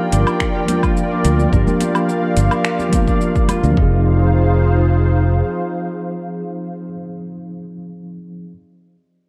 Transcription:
0.00 0.64 F3 medium
0.00 0.65 A#3 medium
0.00 0.66 D4 medium
0.00 0.19 D#4 medium
0.00 0.83 F4 loud
0.00 3.73 F4 medium
0.00 0.55 G4 medium
0.00 0.67 G4 medium
0.00 0.26 A#4 medium
0.00 3.73 A#4 medium
0.00 0.98 C5 medium
0.00 3.73 D5 medium
0.00 1.51 F5 medium
0.00 1.51 G5 medium
0.12 0.23 G1 medium
0.12 1.11 D4 medium
0.12 closed hi-hat loud
0.12 shaker medium
0.27 1.24 A#4 medium
0.27 low woodblock medium
0.27 shaker soft
0.40 finger snap medium
0.40 kick medium
0.40 shaker soft
0.55 1.80 G4 loud
0.65 1.48 F3 medium
0.65 1.49 A#3 medium
0.65 closed hi-hat loud
0.65 high conga medium
0.65 low conga medium
0.65 shaker medium
0.70 1.50 D4 medium
0.70 1.51 F4 medium
0.83 3.35 F4 loud
0.83 kick loud
0.83 low woodblock medium
0.83 shaker soft
0.97 shaker soft
1.11 2.36 D4 medium
1.24 1.46 D2 medium
1.24 1.52 A#4 medium
1.24 closed hi-hat medium
1.24 shaker medium
1.39 high conga medium
1.39 shaker soft
1.49 1.63 G1 loud
1.49 2.88 F3 medium
1.49 2.89 A#3 medium
1.49 2.51 A#4 medium
1.49 3.75 F5 medium
1.49 kick loud
1.53 2.90 D4 medium
1.53 2.91 G4 loud
1.53 shaker soft
1.67 low conga medium
1.67 shaker soft
1.81 2.79 G4 medium
1.81 closed hi-hat medium
1.81 high conga medium
1.81 shaker medium
1.95 low woodblock medium
1.95 shaker soft
2.09 3.75 F5 medium
2.09 shaker soft
2.37 2.48 G1 medium
2.37 3.07 D4 medium
2.37 closed hi-hat loud
2.37 shaker medium
2.51 4.63 A#4 medium
2.51 low woodblock medium
2.51 shaker soft
2.65 finger snap medium
2.65 shaker soft
2.79 5.15 G4 loud
2.79 high conga medium
2.79 shaker soft
2.89 3.70 F3 medium
2.89 3.73 A#3 medium
2.89 kick loud
2.89 closed hi-hat medium
2.89 low conga medium
2.93 3.74 D4 medium
2.93 3.75 F4 medium
2.93 high conga medium
2.93 shaker medium
3.08 3.35 D4 loud
3.08 kick medium
3.08 shaker soft
3.21 shaker soft
3.36 3.83 D4 medium
3.36 kick loud
3.36 shaker soft
3.48 6.01 F4 medium
3.48 closed hi-hat medium
3.48 low conga medium
3.48 low woodblock medium
3.48 shaker medium
3.63 3.74 D2 loud
3.63 high conga medium
3.63 shaker soft
3.71 6.87 F3 medium
3.71 6.90 C4 medium
3.77 5.41 F1 loud
3.77 6.77 D#4 medium
3.77 6.48 D#4 loud
3.77 6.94 D#4 medium
3.77 6.77 F4 medium
3.77 6.77 G#4 medium
3.77 6.77 C5 medium
3.77 6.77 F5 medium
3.77 kick loud
3.82 6.98 G#4 medium

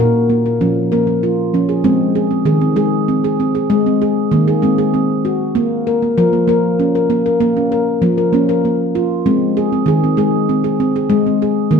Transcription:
0.00 0.61 A#2 medium
0.00 0.30 A#4 medium
0.30 0.45 A#3 medium
0.46 0.61 A#4 soft
0.61 0.90 F3 medium
0.61 0.92 C#4 medium
0.92 1.06 A#3 medium
0.92 1.07 A#4 medium
1.07 1.23 A#3 medium
1.23 1.54 F4 medium
1.54 1.83 F3 medium
1.54 1.70 C#4 medium
1.69 1.85 G#4 medium
1.84 2.43 G#3 medium
1.84 2.16 C4 medium
2.15 2.31 G#4 medium
2.31 2.47 C4 medium
2.45 2.77 D#3 medium
2.45 2.62 G#4 medium
2.61 2.77 C4 medium
2.76 3.66 G#3 medium
2.76 3.08 G#4 medium
3.08 3.24 C4 medium
3.24 3.40 G#4 medium
3.40 3.55 C4 medium
3.55 3.86 G#4 medium
3.70 4.28 G#3 loud
3.86 4.02 C4 medium
4.02 4.32 G#4 medium
4.31 4.63 D#3 medium
4.31 4.48 A#3 medium
4.48 4.63 G#4 medium
4.62 5.51 G#3 medium
4.62 4.79 C4 medium
4.78 4.94 G#4 medium
4.94 5.25 C4 medium
5.25 5.56 F#4 medium
5.55 6.01 A#3 medium
5.87 6.02 A#4 medium
6.02 6.18 A#3 medium
6.18 6.48 F3 loud
6.18 6.33 A#4 medium
6.33 6.46 A#3 medium
6.48 7.09 A#3 medium
6.48 6.79 A#4 medium
6.80 6.95 C#4 medium
6.95 7.10 A#4 medium
7.10 7.25 A#3 medium
7.26 7.56 A#4 medium
7.41 7.98 A#3 medium
7.57 7.72 C#4 medium
7.72 8.02 A#4 medium
8.02 8.33 F3 medium
8.02 8.18 A#3 medium
8.18 8.33 A#4 medium
8.33 8.64 A#3 medium
8.33 8.49 C#4 medium
8.49 8.64 A#4 medium
8.65 8.95 A#3 medium
8.95 9.26 F4 medium
9.26 9.83 G#3 medium
9.26 9.56 C4 medium
9.57 9.72 G#4 medium
9.72 9.87 C4 medium
9.86 10.17 D#3 medium
9.86 10.03 G#4 medium
10.04 10.18 C4 medium
10.17 11.06 G#3 medium
10.17 10.49 G#4 medium
10.49 10.64 C4 medium
10.64 10.80 G#4 medium
10.80 10.95 C4 medium
10.96 11.26 G#4 medium
11.10 11.68 G#3 loud
11.27 11.42 C4 medium
11.42 11.72 G#4 medium
11.71 11.80 D#3 loud
11.71 11.80 A#3 medium

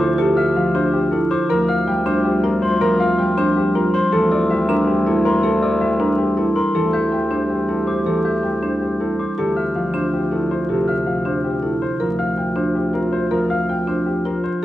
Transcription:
0.00 1.38 D2 medium
0.00 1.51 D3 medium
0.00 0.55 F3 medium
0.00 1.11 A3 medium
0.00 1.51 C#4 medium
0.00 1.27 F4 medium
0.00 0.24 C5 medium
0.00 0.24 D6 medium
0.18 0.43 G4 loud
0.18 0.43 A4 medium
0.37 0.62 E5 medium
0.37 0.62 F6 medium
0.56 1.49 F3 medium
0.56 0.80 F5 medium
0.75 0.99 D4 loud
0.75 0.99 C5 medium
0.93 1.18 G4 medium
1.11 1.51 A3 medium
1.11 1.37 E4 medium
1.11 1.36 A4 medium
1.31 1.55 C5 loud
1.31 1.55 D6 medium
1.50 4.01 D2 medium
1.50 2.80 F3 medium
1.50 3.90 F4 medium
1.50 1.74 A#4 loud
1.50 1.74 A#4 medium
1.69 1.93 F5 medium
1.69 1.93 F6 medium
1.88 3.18 G3 medium
1.88 2.12 G5 medium
2.06 2.30 D4 loud
2.06 2.30 C5 loud
2.25 2.49 G4 medium
2.43 3.74 C4 medium
2.43 2.68 F4 medium
2.43 2.68 A#4 medium
2.62 2.86 C5 loud
2.62 2.87 C6 medium
2.81 4.14 F3 medium
2.81 3.05 A#4 loud
3.00 3.24 F5 medium
3.00 3.24 F6 medium
3.18 4.49 G3 medium
3.18 3.43 G5 medium
3.37 3.62 D4 loud
3.37 3.62 C5 loud
3.57 3.81 G4 medium
3.75 6.76 C4 medium
3.75 3.99 F4 medium
3.75 3.99 A#4 medium
3.94 4.18 C5 loud
3.94 4.18 C6 medium
4.12 6.64 D2 medium
4.12 5.42 E3 medium
4.12 6.52 E4 medium
4.12 4.37 A4 medium
4.31 4.56 D5 medium
4.31 4.55 E6 medium
4.50 5.80 G3 medium
4.50 4.74 E5 medium
4.68 4.93 D4 loud
4.68 4.93 A#4 medium
4.87 5.11 G4 medium
5.06 6.36 A#3 medium
5.06 5.30 E4 medium
5.06 5.30 A4 medium
5.25 5.49 A#4 loud
5.25 5.49 C6 medium
5.43 6.74 E3 medium
5.43 5.68 A4 medium
5.62 5.87 D5 medium
5.62 5.87 E6 medium
5.81 7.11 G3 medium
5.81 6.05 E5 medium
6.00 6.24 D4 loud
6.00 6.24 A#4 medium
6.18 6.43 G4 medium
6.37 6.76 A#3 medium
6.37 6.62 E4 medium
6.37 6.62 A4 medium
6.56 6.80 A#4 medium
6.56 6.80 C6 medium
6.74 9.26 D2 medium
6.74 8.05 E3 medium
6.74 9.14 G4 medium
6.74 6.99 A4 medium
6.93 7.18 E5 medium
6.93 7.18 G6 medium
7.12 8.43 G3 medium
7.12 7.37 G5 medium
7.31 7.55 D4 medium
7.31 7.55 C5 medium
7.50 7.74 G4 medium
7.68 8.99 C4 medium
7.68 7.93 E4 medium
7.68 7.93 A4 medium
7.87 8.12 C5 medium
7.87 8.12 D6 medium
8.06 9.39 E3 medium
8.06 8.30 A4 medium
8.06 8.31 A4 medium
8.25 8.49 E5 medium
8.25 8.49 G6 medium
8.43 9.39 G3 medium
8.43 8.68 G5 medium
8.63 8.87 D4 medium
8.63 8.87 C5 medium
8.81 9.05 G4 medium
9.00 12.02 C4 medium
9.00 9.24 E4 medium
9.00 9.24 A4 medium
9.19 9.43 C5 medium
9.19 9.43 D6 medium
9.37 11.89 D2 medium
9.37 12.02 D3 medium
9.37 11.77 F4 medium
9.37 9.62 G4 medium
9.37 9.62 A4 medium
9.56 9.81 E5 medium
9.56 9.81 F6 medium
9.75 11.06 F3 medium
9.75 9.99 F5 medium
9.94 10.18 D4 medium
9.94 10.18 C5 medium
10.13 10.37 G4 medium
10.32 11.61 A3 medium
10.32 10.56 E4 medium
10.32 10.56 A4 medium
10.51 10.75 C5 medium
10.69 12.02 C3 medium
10.69 10.93 G4 medium
10.69 10.93 A4 medium
10.88 11.12 E5 medium
10.88 11.12 F6 medium
11.07 11.99 F3 medium
11.07 11.31 F5 medium
11.25 11.49 D4 medium
11.25 11.49 C5 medium
11.44 11.68 G4 medium
11.62 12.01 A3 medium
11.62 11.87 E4 medium
11.62 11.87 A4 medium
11.82 12.06 C5 medium
11.99 14.51 D2 medium
11.99 13.30 F3 medium
11.99 14.39 F4 medium
11.99 12.24 A#4 medium
12.19 12.43 F5 medium
12.19 12.43 F6 medium
12.37 12.62 G5 medium
12.56 12.80 D4 medium
12.56 12.80 C5 medium
12.75 12.99 G4 medium
12.94 14.24 C4 medium
12.94 13.18 F4 medium
12.94 13.18 A#4 medium
13.13 13.37 C5 medium
13.31 14.64 F3 medium
13.31 13.55 A#4 medium
13.50 13.74 F5 medium
13.50 13.74 F6 medium
13.69 13.93 G5 medium
13.87 14.12 D4 medium
13.87 14.12 C5 medium
14.06 14.30 G4 medium
14.25 14.65 C4 medium
14.25 14.49 F4 medium
14.25 14.49 A#4 medium
14.44 14.65 C5 medium

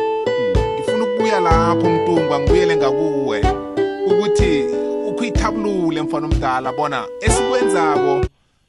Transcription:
0.00 0.17 A2 medium
0.00 0.24 A4 medium
0.26 0.55 B4 medium
0.55 1.13 A2 medium
0.55 0.87 A4 medium
0.55 kick medium
0.88 1.19 B4 medium
1.20 1.50 A4 medium
1.51 1.83 A2 medium
1.51 1.83 B4 loud
1.51 kick medium
1.84 2.15 G2 medium
1.84 2.16 A4 medium
2.15 2.47 F#2 medium
2.15 2.48 B4 medium
2.47 3.05 E2 medium
2.47 3.44 G#4 medium
2.47 kick medium
2.80 4.71 D4 soft
3.43 4.01 E2 medium
3.43 3.49 G#4 medium
3.43 3.76 B4 medium
3.43 kick medium
3.77 3.81 E4 medium
3.77 4.08 G4 medium
4.10 5.36 G#4 medium
4.39 4.97 E2 medium
4.39 7.61 B3 soft
4.39 kick medium
4.73 6.28 D4 soft
5.35 5.93 E2 medium
5.35 6.32 E4 soft
5.35 kick medium
6.31 6.89 B2 medium
6.31 kick medium
6.64 7.29 B4 soft
7.27 7.85 B2 medium
7.27 7.60 G4 medium
7.27 8.24 B4 medium
7.27 kick medium
7.61 7.92 D#4 medium
7.61 7.92 G4 medium
7.95 8.28 F#4 medium
8.23 8.28 B2 medium
8.23 8.28 D#4 soft
8.23 kick medium

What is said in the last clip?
Ngifuna ukubuya lapho mntungwa ngibuyele ngakuwe ukuthi ukhuyithabulule mfana omdala bona esikwenzako